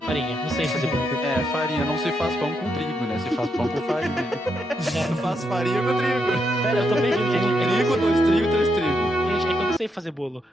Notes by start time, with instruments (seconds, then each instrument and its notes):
0.07 cello D#2, viola B3, violin F#4 D#5
0.49 cello D#2, viola B3, violin C#5
0.91 cello D#2, viola B3, violin B4
1.34 cello D#2, viola B3, violin A#4
1.76 cello E2, viola B3, violin G#4
2.21 cello E2, viola B3
2.64 cello F#2, viola A#3, violin F#4 A#4
3.12 cello F#2, viola A#3
3.56 cello F#2, viola A#3, violin A#4
3.99 cello F#2, viola A#3, violin E5
4.44 cello F#2, viola A#3, violin D#5
4.91 cello F#2, viola A#3, violin C#5
5.39 cello B2, viola F#4
5.82 violin D#5 F#5
6.28 cello B2, viola B4
6.72 viola G#4, violin D#5 F#5
7.15 cello B2, viola F#4
7.57 violin D#5 F#5
7.78 viola G#4
7.98 cello E2, viola E4, violin D#5 G#5
8.40 viola G#4, violin D#5 G#5
8.84 cello E2, viola F#4
9.26 violin D#5 G#5
9.69 cello E2, viola E4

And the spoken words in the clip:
Farinha. Não sei fazer bolo. É, farinha não se faz pão com trigo, né? Se faz pão com farinha. Não faz farinha com trigo. Pera, eu tô perdido, gente. Um É trigo, sei- dois trigo, três trigo. Gente, é que eu não sei fazer bolo.